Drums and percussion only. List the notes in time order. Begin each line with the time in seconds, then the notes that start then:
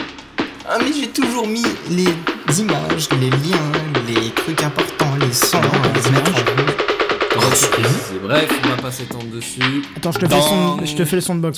0.09 closed hi-hat
0.18 closed hi-hat
0.39 kick, snare, closed hi-hat
0.60 closed hi-hat
0.81 kick, snare, closed hi-hat
1.02 closed hi-hat
1.23 kick, snare, closed hi-hat
1.44 closed hi-hat
1.65 kick, snare, closed hi-hat
1.76 closed hi-hat
1.86 closed hi-hat
2.07 kick, snare, closed hi-hat
2.28 snare, closed hi-hat
2.49 kick, snare, closed hi-hat
2.70 snare, open hi-hat
2.91 kick, snare, closed hi-hat
3.12 snare, closed hi-hat
3.33 kick, snare, closed hi-hat
3.44 closed hi-hat
3.54 snare, closed hi-hat
3.75 kick, snare, closed hi-hat
3.96 snare, closed hi-hat
4.17 kick, snare, closed hi-hat
4.38 snare, open hi-hat
4.59 kick, snare, closed hi-hat
4.80 snare, closed hi-hat
5.01 kick, snare, closed hi-hat
5.12 closed hi-hat
5.22 snare, closed hi-hat
5.43 kick, snare, closed hi-hat
5.54 snare
5.64 snare, closed hi-hat
5.75 snare
5.85 kick, snare, closed hi-hat
5.96 snare
6.06 snare, open hi-hat
6.17 snare
6.27 kick, snare, closed hi-hat
6.38 snare
6.48 snare, closed hi-hat
6.59 snare
6.69 kick, snare, closed hi-hat
6.80 snare, closed hi-hat
6.89 snare, closed hi-hat
7.01 snare
7.11 kick, snare, closed hi-hat
7.22 snare
7.32 snare, closed hi-hat
7.43 snare
7.53 kick, snare, closed hi-hat
7.64 snare
7.73 snare, open hi-hat
7.85 snare
8.36 snare
8.51 snare
8.65 snare
8.78 kick, closed hi-hat, crash
8.99 closed hi-hat
9.11 kick
9.20 closed hi-hat
9.41 open hi-hat
9.62 clap, closed hi-hat
9.83 closed hi-hat
10.04 closed hi-hat
10.15 cross-stick, closed hi-hat
10.25 kick, closed hi-hat
10.46 kick, closed hi-hat
10.67 closed hi-hat
10.79 kick
10.88 closed hi-hat
11.09 open hi-hat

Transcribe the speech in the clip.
Ah mais j'ai toujours mis les images, les liens, les trucs importants, les sons Non, pas à les mettre images. en rouge. T'aurais pu si. préciser. Bref, on va pas s'étendre dessus. Attends, je te fais le son, je te fais le son de box.